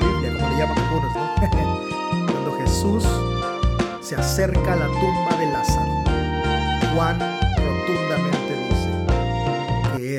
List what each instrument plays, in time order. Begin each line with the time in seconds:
0.00 fingered electric bass D#2, horn section D3 A#3 F4, grand piano G3 D4 D#4 F4 A#4, violin section F5 F6, violin C6, kick, snare, closed hi-hat
0.39 fingered electric bass D2, horn section D3 A#3 F4, violin A#5, closed hi-hat
0.60 closed hi-hat
0.76 fingered electric bass A#1, horn section D3 A#3 F4, snare, clap, closed hi-hat
1.14 horn section D3 A#3 F4, violin A5, open hi-hat
1.37 fingered electric bass F#2, kick, closed hi-hat
1.51 fingered electric bass F2, grand piano G3 C4 D#4 F4 A#4, violin section D#5 D#6, kick, closed hi-hat
1.55 violin A5
1.75 closed hi-hat
1.91 violin A#5, muted fingered electric bass stroke, closed hi-hat
2.12 fingered electric bass F3, closed hi-hat
2.24 grand piano G3 C4, violin C6
2.28 grand piano D#4 F4 A#4, violin A#5, snare, clap, closed hi-hat
2.50 closed hi-hat
2.65 fingered electric bass F2, grand piano G3 C4 D#4 F4 A#4, kick, closed hi-hat
2.87 closed hi-hat
3.03 fingered electric bass A#1, horn section D3 C4 F4, grand piano G3 C4 D4 F4 A#4, violin section D5 D6, kick, snare, closed hi-hat
3.25 closed hi-hat
3.41 horn section D3 C4 F4, closed hi-hat
3.63 fingered electric bass A#1, kick, closed hi-hat
3.79 horn section D3 C4 F4, snare, clap, closed hi-hat
4.17 fingered electric bass C#2, horn section C4 D4 F4, closed hi-hat
4.40 closed hi-hat
4.54 fingered electric bass C2, grand piano F3 C4 D4 D#4 A#4, violin section C5 C6, kick, closed hi-hat
4.78 closed hi-hat
4.93 violin A5, closed hi-hat
5.15 muted fingered electric bass stroke, closed hi-hat
5.29 grand piano F3 C4 D4 D#4 A#4, snare, clap, closed hi-hat
5.53 muted fingered electric bass stroke, closed hi-hat
5.67 fingered electric bass D2, grand piano F3 C4 D4 D#4 A#4, kick, closed hi-hat
5.90 closed hi-hat
6.04 fingered electric bass D#2, horn section D3 A#3 F4, grand piano G3 D4 D#4 F4 A#4, violin section A#4 A#5, violin G5, kick, snare, closed hi-hat
6.28 closed hi-hat
6.44 fingered electric bass D2, horn section D3 A#3 F4, closed hi-hat
6.65 closed hi-hat
6.81 fingered electric bass A#1, horn section D3 A#3 F4, snare, clap, closed hi-hat
7.20 horn section D3 A#3 F4, violin G5, closed hi-hat
7.42 fingered electric bass F#2, kick, closed hi-hat
7.56 fingered electric bass F2, grand piano G3 C4 D#4 F4 A#4, violin section C5 C6, violin D#5, kick, closed hi-hat
7.95 muted fingered electric bass stroke, closed hi-hat
8.17 fingered electric bass F3, closed hi-hat
8.31 grand piano G3 C4 D#4 F4 A#4, violin G5, snare, clap, closed hi-hat
8.55 closed hi-hat
8.69 fingered electric bass F2, grand piano G3 C4 D#4 F4 A4, kick, closed hi-hat
8.92 closed hi-hat
9.07 fingered electric bass A#1, horn section D3 C4 F4, grand piano G3 C4 D4 F4 A#4, violin section A#4 A#5, violin F5, kick, snare
9.46 horn section D3 C4 F4, high tom
9.68 fingered electric bass A#1, high tom
9.84 horn section D3 C4 F4, clap, mid tom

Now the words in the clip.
Biblia, como le llaman algunos, ¿no? Cuando Jesús se acerca a la tumba de Lázaro, Juan rotundamente dice que